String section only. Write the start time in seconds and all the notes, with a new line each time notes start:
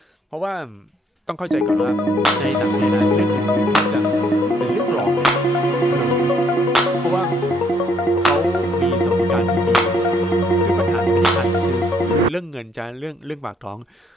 1.51 G#2 F#3 B4
4.51 C#3 B3 F4
7.51 F#2 F3 A#4